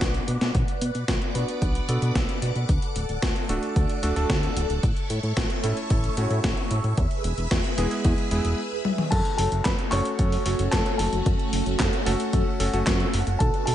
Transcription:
Already playing: electric grand piano B3 D4 F#4 B4, string machine B4 D5 F#5 D6
0.01 analog synth bass B1, kick, snare, closed hi-hat
0.14 closed hi-hat
0.28 analog synth bass B2, closed hi-hat
0.41 analog synth bass B2, snare, closed hi-hat
0.55 analog synth bass B1, string machine B4 D5 F#5 D6, kick, closed hi-hat
0.68 closed hi-hat
0.81 analog synth bass B2, closed hi-hat
0.95 analog synth bass B2, closed hi-hat
1.08 analog synth bass B1, kick, snare, closed hi-hat
1.22 closed hi-hat
1.35 analog synth bass B2, electric grand piano B3 D4 F#4 B4, closed hi-hat
1.48 closed hi-hat
1.62 analog synth bass B1, kick, closed hi-hat
1.75 closed hi-hat
1.89 analog synth bass B2, electric grand piano B3 D4 F#4 A4, closed hi-hat
2.02 analog synth bass B2, closed hi-hat
2.15 analog synth bass B1, kick, snare, closed hi-hat
2.29 closed hi-hat
2.42 analog synth bass B2, closed hi-hat
2.56 analog synth bass B2, closed hi-hat
2.69 analog synth bass D2, string machine A4 D5, kick, closed hi-hat
2.82 closed hi-hat
2.96 analog synth bass D1, closed hi-hat
3.09 analog synth bass D1, closed hi-hat
3.22 analog synth bass D2, kick, snare, closed hi-hat
3.36 closed hi-hat
3.49 analog synth bass D1, electric grand piano A3 D4 F#4 A4, closed hi-hat
3.63 closed hi-hat
3.76 analog synth bass D2, kick, closed hi-hat
3.90 closed hi-hat
4.03 analog synth bass D1, electric grand piano A3 D4 F#4 A4, closed hi-hat
4.16 analog synth bass D1, electric grand piano A3 D4 F#4 A4, closed hi-hat
4.30 analog synth bass D2, kick, snare, closed hi-hat
4.43 closed hi-hat
4.56 analog synth bass D1, closed hi-hat
4.70 analog synth bass D1, closed hi-hat
4.83 analog synth bass A1, string machine C#5 E5 C#6, kick, closed hi-hat
4.97 closed hi-hat
5.10 analog synth bass A2, closed hi-hat
5.23 analog synth bass A2, closed hi-hat
5.37 analog synth bass A1, kick, snare, closed hi-hat
5.50 closed hi-hat
5.64 analog synth bass A2, electric grand piano A3 C#4 E4 A4, closed hi-hat
5.77 closed hi-hat
5.90 analog synth bass A1, kick, closed hi-hat
6.04 closed hi-hat
6.17 analog synth bass A2, electric grand piano A3 C#4 E4 F#4, closed hi-hat
6.30 analog synth bass A2, closed hi-hat
6.44 analog synth bass A1, kick, snare, closed hi-hat
6.57 closed hi-hat
6.71 analog synth bass A2, closed hi-hat
6.84 analog synth bass A2, closed hi-hat
6.97 analog synth bass E2, string machine G#4 B4 B5, kick, closed hi-hat
7.11 closed hi-hat
7.24 analog synth bass E1, closed hi-hat
7.38 analog synth bass E1, closed hi-hat
7.51 analog synth bass E2, kick, snare, closed hi-hat
7.64 closed hi-hat
7.78 analog synth bass E1, electric grand piano G#3 B3 E4 G#4, closed hi-hat
7.91 closed hi-hat
8.05 analog synth bass E2, kick, closed hi-hat
8.18 closed hi-hat
8.31 analog synth bass E1, electric grand piano G#3 B3 E4 G#4, closed hi-hat
8.45 analog synth bass E1, closed hi-hat
8.85 high tom
8.98 mid tom
9.11 analog synth bass F#2, string machine A3 C#4 F#4, grand piano A4 A5, kick, closed hi-hat, crash
9.25 closed hi-hat
9.37 analog synth bass F#1, grand piano A4 A5, open hi-hat
9.52 analog synth bass F#1, closed hi-hat
9.64 analog synth bass F#2, grand piano B4 B5, kick, snare, clap, closed hi-hat
9.79 closed hi-hat
9.91 analog synth bass F#1, electric grand piano A3 C#4 F#4 A4, grand piano C#5 C#6, clap, open hi-hat
10.05 closed hi-hat
10.19 analog synth bass F#2, kick, closed hi-hat
10.32 open hi-hat
10.46 analog synth bass F#1, electric grand piano A3 C#4 F#4 A4, open hi-hat
10.59 analog synth bass F#1, closed hi-hat
10.71 analog synth bass F#2, grand piano A4 A5, kick, snare, clap, closed hi-hat
10.86 closed hi-hat
10.98 analog synth bass F#1, grand piano A4 A5, open hi-hat
11.13 analog synth bass F#1, closed hi-hat
11.26 analog synth bass F#2, kick, closed hi-hat
11.39 closed hi-hat
11.53 analog synth bass F#1, open hi-hat
11.66 analog synth bass F#1, closed hi-hat
11.80 analog synth bass F#2, kick, snare, clap, closed hi-hat
11.93 closed hi-hat
12.06 analog synth bass F#1, electric grand piano A3 C#4 F#4 A4, open hi-hat
12.20 closed hi-hat
12.33 analog synth bass F#2, kick, closed hi-hat
12.60 analog synth bass F#1, electric grand piano A3 C#4 F#4 A4, open hi-hat
12.73 analog synth bass F#1, electric grand piano A3 C#4 F#4 A4, closed hi-hat
12.87 analog synth bass F#2, kick, snare, clap, closed hi-hat
13.00 closed hi-hat
13.14 analog synth bass F#1, open hi-hat
13.27 analog synth bass F#1, closed hi-hat
13.39 analog synth bass B1, string machine B3 D4, grand piano A4 A5, kick, closed hi-hat
13.54 closed hi-hat
13.66 analog synth bass B2, grand piano A4 A5, open hi-hat

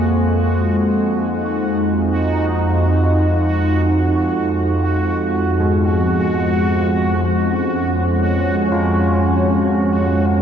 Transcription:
Already playing: analog synth pad F2 A#3, synth drone F2 G#3, synth texture F#4
0.72 analog synth pad D#4
4.68 analog synth pad G#3
5.60 church bells G#3
7.21 analog synth pad C#4
8.72 church bells F4

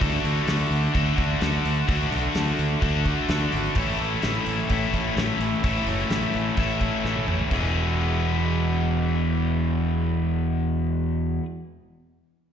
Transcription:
0.00 fingered electric bass D2, overdriven electric guitar D3 A3 D4 F#4 A4, kick, open hi-hat
0.23 fingered electric bass D2, overdriven electric guitar A3 D4 F#4, open hi-hat
0.46 fingered electric bass D2, overdriven electric guitar D3 A3 D4 F#4, snare, open hi-hat
0.71 fingered electric bass D2, open hi-hat
0.93 fingered electric bass D2, overdriven electric guitar D3 D4 F#4 A4, kick, open hi-hat
1.16 fingered electric bass D2, overdriven electric guitar A3 D4 F#4, kick, open hi-hat
1.41 fingered electric bass D2, overdriven electric guitar D3 A3 D4 F#4, snare, open hi-hat
1.64 fingered electric bass D2, overdriven electric guitar A3 D4 F#4, open hi-hat
1.87 fingered electric bass D2, overdriven electric guitar D3 A3 D4 F#4 A4, kick, open hi-hat
2.10 fingered electric bass B1, overdriven electric guitar A3 D4 F#4, open hi-hat
2.34 fingered electric bass D2, overdriven electric guitar D3 A3 D4 F#4, snare, open hi-hat
2.59 fingered electric bass D2, open hi-hat
2.80 fingered electric bass D2, overdriven electric guitar D3 D4 F#4 A4, kick, open hi-hat
3.04 overdriven electric guitar A3 D4 F#4, kick, open hi-hat
3.29 fingered electric bass D2, overdriven electric guitar D3 A3 D4 F#4, snare, open hi-hat
3.52 fingered electric bass G#1, overdriven electric guitar A3 D4 F#4, open hi-hat
3.75 fingered electric bass A1, overdriven electric guitar A2 E3 A3 C#4 E4 A4, kick, open hi-hat
3.98 fingered electric bass A1, overdriven electric guitar A3 C#4 E4, open hi-hat
4.22 fingered electric bass A1, overdriven electric guitar E3 A3 C#4 E4, snare, open hi-hat
4.46 fingered electric bass A1, open hi-hat
4.69 fingered electric bass A1, overdriven electric guitar A2 A3 C#4 E4 A4, kick, open hi-hat
4.94 fingered electric bass A1, overdriven electric guitar A3 C#4 E4, kick, open hi-hat
5.17 fingered electric bass A1, overdriven electric guitar A2 E3 A3 C#4 E4, snare, open hi-hat
5.40 fingered electric bass A1, overdriven electric guitar A3 C#4 E4, open hi-hat
5.63 fingered electric bass A1, overdriven electric guitar A2 E3 A3 C#4 E4 A4, kick, open hi-hat
5.87 fingered electric bass F#1, overdriven electric guitar A3 C#4 E4, open hi-hat
6.10 fingered electric bass A1, overdriven electric guitar E3 A3 C#4 E4, snare, open hi-hat
6.34 fingered electric bass A1, open hi-hat
6.57 fingered electric bass A1, overdriven electric guitar A2 A3 C#4 E4 A4, kick, open hi-hat
6.80 overdriven electric guitar A3 C#4 E4, kick, open hi-hat
7.04 fingered electric bass A1, overdriven electric guitar A2 E3 A3 C#4 E4, snare
7.16 high tom
7.26 fingered electric bass A1, overdriven electric guitar A3 C#4 E4, mid tom
7.39 floor tom
7.49 fingered electric bass E1, overdriven electric guitar E2 B2 E3 G#3 B3 E4, kick, crash
7.53 overdriven electric guitar G#3 B3 G#4

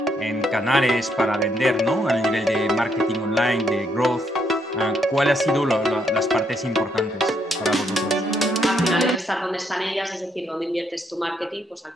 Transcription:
Already playing: ambient pad A4 C#5 F#5
0.07 ambient pad E4, synth stab E4 F#4 G4 C#5, synth pluck C#5
0.24 ambient pad G4
0.44 synth stab E4 F#4 G4 E5, synth pluck B4, closed hi-hat
0.66 closed hi-hat
0.75 synth stab E4 F#4 G4 C#5
0.89 synth stab E4 F#4 G4 E5, closed hi-hat
1.12 closed hi-hat
1.20 synth stab E4 F#4 G4 C#5
1.34 closed hi-hat
1.42 synth pluck C#5
1.57 closed hi-hat
1.65 synth stab E4 F#4 G4 C#5
1.79 synth pluck C#5, closed hi-hat
1.87 synth stab E4 F#4 G4 C#5
2.10 synth pluck E5
2.24 synth stab E4 F#4 G4 E5, closed hi-hat
2.47 synth pluck C#5, closed hi-hat
2.55 synth stab E4 F#4 G4 C#5
2.69 synth stab E4 F#4 G4 E5, closed hi-hat
2.77 synth pluck D5
2.92 closed hi-hat
3.00 synth stab E4 F#4 G4 C#5
3.15 closed hi-hat
3.37 synth pluck C#5, closed hi-hat
3.45 synth stab E4 F#4 G4 C#5
3.60 closed hi-hat
3.67 synth stab E4 F#4 G4 C#5, synth pluck C#5
4.05 synth stab E4 F#4 G4 E5, synth pluck B4, closed hi-hat
4.27 closed hi-hat
4.35 synth stab E4 F#4 G4 C#5
4.50 synth stab E4 F#4 G4 E5, closed hi-hat
4.73 closed hi-hat
4.80 synth stab E4 F#4 G4 C#5
4.95 closed hi-hat
5.03 synth pluck C#5
5.18 closed hi-hat
5.26 synth stab E4 F#4 G4 C#5
5.40 synth pluck C#5, closed hi-hat
5.48 synth stab E4 F#4 G4 C#5
5.71 synth pluck E5
5.85 synth stab E4 F#4 G4 E5, closed hi-hat
6.08 synth pluck C#5, closed hi-hat
6.16 synth stab E4 F#4 G4 C#5
6.30 synth stab E4 F#4 G4 E5, closed hi-hat
6.38 synth pluck C#5
6.53 closed hi-hat
6.76 synth stab E4 F#4 G4 C#5, closed hi-hat
6.98 synth pluck A4, closed hi-hat
7.21 synth stab E4 F#4 G4 C#5, closed hi-hat
7.29 synth stab D4 F#4 C#5, ambient pad D4, synth pluck A4, kick, riser
7.43 ambient pad F#5
7.48 ambient pad A4, open hi-hat
7.66 synth stab D4 F#4 D5, synth pluck F#4, closed hi-hat
7.74 snare
7.88 closed hi-hat
7.96 synth stab D4 F#4 C#5, open hi-hat
8.11 synth stab D4 F#4 D5, closed hi-hat
8.33 closed hi-hat
8.41 synth stab D4 F#4 C#5, kick, open hi-hat
8.56 closed hi-hat
8.64 synth pluck A4, snare
8.78 cross-stick, closed hi-hat, high conga
8.86 synth stab D4 F#4 C#5, open hi-hat
9.01 synth pluck B4, cross-stick, closed hi-hat
9.09 synth stab D4 F#4 C#5, kick

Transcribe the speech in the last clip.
en canales para vender, ¿no? Al nivel de marketing online, de growth, uh, ¿cuáles han sido lo, lo, las partes importantes para vosotros? Al final es estar donde están ellas, es decir, donde inviertes tu marketing, pues al